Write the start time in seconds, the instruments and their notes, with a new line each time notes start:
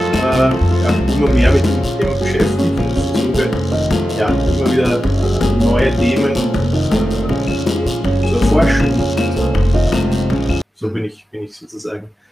Already playing: upright bass F2, grand piano F3 F4 A4, nylon-string guitar A3 C4 F4, trumpet A4
0.12 upright bass F2, nylon-string guitar C3 F3 A3 C4 F4, high bongo, high conga, short guiro, claves
0.31 upright bass C2, grand piano C3 C4 C5, nylon-string guitar A3 C4 F4, high bongo, short guiro
0.51 grand piano F3 F4 A4, muted nylon-string guitar stroke, high bongo, high conga, long guiro
0.61 upright bass F2
0.69 grand piano F3 F4 A4, nylon-string guitar A3 C4 F4, high bongo, high conga
0.89 nylon-string guitar C3 F3 A3 C4 F4, high bongo, low bongo, high conga, short guiro, claves
0.98 upright bass C2
1.08 grand piano C#3 C#4 C#5, high bongo, high conga, short guiro
1.27 upright bass A#1, grand piano C#3 C#4 C#5, nylon-string guitar F3 G#3 C#4 F4, high bongo, high conga, long guiro
1.45 upright bass F2, nylon-string guitar G#3 C#4 F4
1.64 nylon-string guitar F3 G#3 C#4 F4, grand piano F3 F4 G#4, high bongo, high conga, short guiro
1.83 upright bass A#2, nylon-string guitar G#3 C#4 F4, high conga, short guiro
2.02 upright bass F#1, grand piano C#3 C#4 C#5, muted nylon-string guitar stroke, high bongo, high conga, long guiro
2.21 grand piano F#3 F#4 G#4, nylon-string guitar A#3 C#4 G#4, high conga
2.39 upright bass F#1, nylon-string guitar F#3 A#3 C#4 G#4, high bongo, low bongo, high conga, short guiro
2.58 grand piano C#3 C#4 C#5, high conga, short guiro
2.77 upright bass A#1, nylon-string guitar F3 A#3 C#4 F4, high bongo, high conga, long guiro
2.96 upright bass F2, grand piano C#3 C#4 C#5, nylon-string guitar A#3 C#4 F4, high conga
3.15 nylon-string guitar F3 A#3 C#4 F4, high bongo, high conga, short guiro
3.34 upright bass A#2, grand piano A3 A4 C5, nylon-string guitar A#3 C#4 F4, high bongo, high conga, short guiro
3.52 upright bass F1, muted nylon-string guitar stroke, high bongo, high conga, long guiro
3.71 grand piano D#3 D#4 D#5, nylon-string guitar A3 C4 F4, high bongo, high conga
3.90 upright bass F2, nylon-string guitar C3 D#3 A3 C4 F4, grand piano A3 A4 C5, high bongo, low bongo, high conga, short guiro
4.09 high bongo, short guiro
4.28 upright bass A#1, grand piano C#3 C#4 C#5, nylon-string guitar F3 G#3 C#4 F4, high bongo, high conga, long guiro
4.46 upright bass F2, nylon-string guitar G#3 C#4 F4, high conga
4.66 nylon-string guitar F3 G#3 C#4 F4, grand piano F3 F4 G#4, high bongo, high conga, short guiro
4.85 upright bass A#2, nylon-string guitar G#3 C#4 F4, high conga, short guiro
5.04 upright bass F#1, grand piano C#3 C#4 C#5, muted nylon-string guitar stroke, high bongo, high conga, long guiro
5.22 grand piano F#3 F#4 G#4, nylon-string guitar A#3 C#4 G#4, high conga
5.41 upright bass F#1, nylon-string guitar F#3 A#3 C#4 G#4, high bongo, low bongo, high conga, short guiro
5.60 grand piano C#3 C#4 C#5, high conga, short guiro
5.78 upright bass A#1, nylon-string guitar F3 A#3 C#4 F4, high bongo, high conga, long guiro
5.97 upright bass F2, grand piano C#3 C#4 C#5, nylon-string guitar A#3 C#4 F4, high conga
6.16 nylon-string guitar F3 A#3 C#4 F4, high bongo, high conga, short guiro
6.35 upright bass A#2, grand piano A3 A4 C5, nylon-string guitar A#3 C#4 F4, high bongo, high conga, short guiro
6.54 upright bass F1, muted nylon-string guitar stroke, high bongo, high conga, long guiro
6.73 grand piano D#3 D#4 D#5, nylon-string guitar A3 C4 F4, high bongo, high conga
6.91 upright bass F1, nylon-string guitar C3 D#3 A3 C4 F4, grand piano A3 A4 C5, high bongo, low bongo, high conga, short guiro
7.10 high bongo, short guiro
7.29 upright bass A#1, grand piano C#3 C#4 C#5, nylon-string guitar F3 G#3 C#4 F4, high bongo, high conga, long guiro
7.47 upright bass F2, nylon-string guitar G#3 C#4 F4, high conga, claves
7.66 grand piano F3 F4 G#4, nylon-string guitar F3 G#3 C#4 F4, high bongo, high conga, short guiro
7.85 upright bass A#2, nylon-string guitar G#3 C#4 F4, high conga, short guiro
8.04 upright bass F#1, grand piano C#3 C#4 C#5, muted nylon-string guitar stroke, high bongo, high conga, long guiro
8.23 grand piano F#3 F#4 G#4, nylon-string guitar A#3 C#4 G#4, high conga, claves
8.41 upright bass G#1, nylon-string guitar F#3 A#3 C#4 G#4, high bongo, low bongo, high conga, short guiro
8.61 grand piano C#3 C#4 C#5, high conga, short guiro
8.79 upright bass A#1, nylon-string guitar F3 A#3 C#4 F4, high bongo, high conga, long guiro, claves
8.98 upright bass F2, grand piano C#3 C#4 C#5, nylon-string guitar A#3 C#4 F4, high conga
9.17 nylon-string guitar F3 A#3 C#4 F4, high bongo, high conga, short guiro, claves
9.36 upright bass C2, grand piano A3 A4 C5, nylon-string guitar A#3 C#4 F4, high bongo, high conga, short guiro
9.54 upright bass F1, muted nylon-string guitar stroke, high bongo, high conga, long guiro
9.73 grand piano D#3 D#4 D#5, nylon-string guitar A3 C4 F4, high bongo, high conga
9.92 upright bass F1, nylon-string guitar C3 D#3 A3 C4 F4, grand piano A3 A4 C5, high bongo, low bongo, high conga, short guiro, claves
10.11 high bongo, high conga, short guiro
10.29 upright bass A#1, grand piano C#3 C#4 C#5, nylon-string guitar F3 G#3 C#4 F4, high bongo, high conga, long guiro
10.49 upright bass F2, nylon-string guitar G#3 C#4 F4, high conga, claves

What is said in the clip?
äh, ja, immer mehr mit dem Thema beschäftigt und versuche ja, immer wieder neue Themen und, und zu erforschen und, und ja, so bin ich, bin ich sozusagen